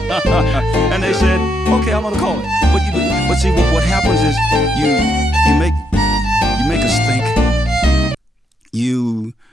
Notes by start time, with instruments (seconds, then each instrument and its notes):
Already playing: violin A#4
0.09 violin D5
0.25 upright bass A1, steel-string acoustic guitar D#3 G3 C4 G4 A4, violin C5
0.58 violin A4
0.73 steel-string acoustic guitar D#3 G3 C4 G4 A4, violin F4
1.03 steel-string acoustic guitar C4 G4 A4, violin G4
1.19 upright bass D2, steel-string acoustic guitar D3 A3 C4 F#4 A4, violin F#4
1.65 steel-string acoustic guitar D3 A3 C4 F#4 A4
1.99 violin A#4
2.13 upright bass G1, steel-string acoustic guitar D3 F3 A#3 D4 G4
2.46 violin A5
2.61 upright bass D2, steel-string acoustic guitar D3 F3 A#3 D4 G4, violin G5
2.93 steel-string acoustic guitar A#3 D4 G4, violin E5
3.09 upright bass C2, steel-string acoustic guitar D3 F3 A#3 D4 G4, violin F5
3.44 violin A4
3.57 upright bass A#1, steel-string acoustic guitar D3 F3 A#3 D4 G4, violin D5
3.89 violin F5
4.03 upright bass A1, steel-string acoustic guitar D#3 G3 C4 G4 A4, violin G5
4.37 violin A5
4.51 steel-string acoustic guitar D#3 G3 C4 G4 A4
4.55 violin G5
4.82 steel-string acoustic guitar C4 G4 A4, violin F5
4.97 upright bass D2, steel-string acoustic guitar D3 A3 C4 F#4 A4
5.01 violin F#5
5.33 violin A5
5.45 steel-string acoustic guitar D3 A3 C4 F#4 A4
5.93 upright bass G1, steel-string acoustic guitar D3 F3 A#3 D4 G4
5.97 violin A#5
6.27 violin A5
6.41 upright bass G1, steel-string acoustic guitar D3 F3 A#3 D4 G4, violin G5
6.72 steel-string acoustic guitar A#3 D4 G4, violin E5
6.88 upright bass A1, steel-string acoustic guitar D3 F3 A#3 D4 G4, violin F5
7.22 violin A4
7.36 upright bass A#1, steel-string acoustic guitar D3 F3 A#3 D4 G4, violin D5
7.68 violin F5
7.83 upright bass C2, steel-string acoustic guitar C3 G3 A#3 D#4 G4, violin D#5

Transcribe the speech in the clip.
and they yeah. said, okay, I'm going to call him. But you, but see, what, what happens is you you make you make us think. You